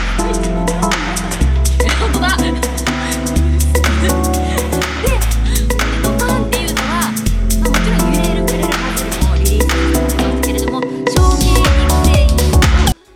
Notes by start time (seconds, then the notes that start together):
Already playing: F1 F3 A3 G4 C5 E5
0.18 G3 E4 F4 A4, closed hi-hat, cabasa
0.34 cabasa
0.43 closed hi-hat, cabasa
0.68 cross-stick, snare, closed hi-hat, cabasa
0.82 G3 E4 F4 A4, cabasa
0.92 clap, cabasa
1.07 snare
1.17 closed hi-hat, cabasa
1.31 snare, cabasa
1.41 C2 E4 B4, closed hi-hat, cabasa
1.56 closed hi-hat
1.65 closed hi-hat, cabasa
1.80 cross-stick, closed hi-hat, cabasa
1.90 clap, cabasa
2.14 D3 B3 C4 E4, closed hi-hat, cabasa
2.29 cabasa
2.38 D3 B3 C4 E4, open hi-hat, cabasa
2.63 cross-stick, snare, closed hi-hat, cabasa
2.78 cabasa
2.87 D3 B3 C4 E4, clap, cabasa
3.12 closed hi-hat, cabasa
3.27 cabasa
3.36 D2 A3 F#4 C#5, closed hi-hat, cabasa
3.60 closed hi-hat, cabasa
3.75 cross-stick, cabasa
3.85 clap, closed hi-hat, cabasa
4.09 E3 C#4 D4 F#4, closed hi-hat, cabasa
4.24 cabasa
4.34 closed hi-hat, cabasa
4.58 cross-stick, snare, closed hi-hat, cabasa
4.72 E3 C#4 D4 F#4, cabasa
4.82 clap, closed hi-hat, cabasa
4.97 snare
5.07 A1 A3 C#4 E4 G#4 B4, closed hi-hat, cabasa
5.21 snare, cabasa
5.31 closed hi-hat, cabasa
5.46 closed hi-hat
5.55 closed hi-hat, cabasa
5.70 cross-stick, closed hi-hat, cabasa
5.80 clap, closed hi-hat, cabasa
6.04 B2 G#3 A3 C#4, closed hi-hat, cabasa
6.19 cabasa
6.28 B2 G#3 A3 C#4, open hi-hat, cabasa
6.53 cross-stick, snare, closed hi-hat, cabasa
6.68 cabasa
6.77 clap, closed hi-hat, cabasa
7.02 closed hi-hat, cabasa
7.17 cabasa
7.26 F1 F3 G4 C5 E5, closed hi-hat, cabasa
7.51 closed hi-hat, cabasa
7.65 cross-stick, cabasa
7.75 clap, closed hi-hat, cabasa
7.99 G3 E4 F4 A4, closed hi-hat, cabasa
8.14 cabasa
8.24 closed hi-hat, cabasa
8.48 cross-stick, snare, closed hi-hat, cabasa
8.63 G3 E4 F4 A4, cabasa
8.73 clap, closed hi-hat, cabasa
8.87 snare
8.97 closed hi-hat, cabasa
9.12 snare, cabasa
9.21 C2 C4 D4 E4 G4 B4, closed hi-hat, cabasa
9.36 closed hi-hat
9.46 closed hi-hat, cabasa
9.60 cross-stick, closed hi-hat, cabasa
9.70 clap, cabasa
9.94 D3 B3 C4 E4, closed hi-hat, cabasa
10.09 cabasa
10.19 D3 B3 C4 E4, snare, closed hi-hat, cabasa
10.43 cross-stick, closed hi-hat, cabasa
10.58 cabasa
10.68 cross-stick
10.82 cross-stick
11.07 cross-stick
11.16 D2 D3 E3 A3 C#4 D4 F#4 C#6, kick, closed hi-hat, crash, cabasa
11.31 closed hi-hat
11.41 A1, closed hi-hat, open hi-hat, cabasa
11.56 cross-stick, closed hi-hat, cabasa
11.65 D2 C#5, kick, snare, clap, closed hi-hat, cabasa
11.89 E3 D4 E4 F#4, closed hi-hat, open hi-hat, cabasa
12.04 D2, closed hi-hat, cabasa
12.14 D5, kick, closed hi-hat, cabasa
12.29 closed hi-hat
12.38 cross-stick, snare, closed hi-hat, open hi-hat, cabasa
12.53 D2 E3 C#4 D4 F#4, kick, closed hi-hat, cabasa
12.63 kick, snare, clap, closed hi-hat, cabasa
12.78 snare
12.87 A1 C#4 G#4 B4 F#5, closed hi-hat, open hi-hat, cabasa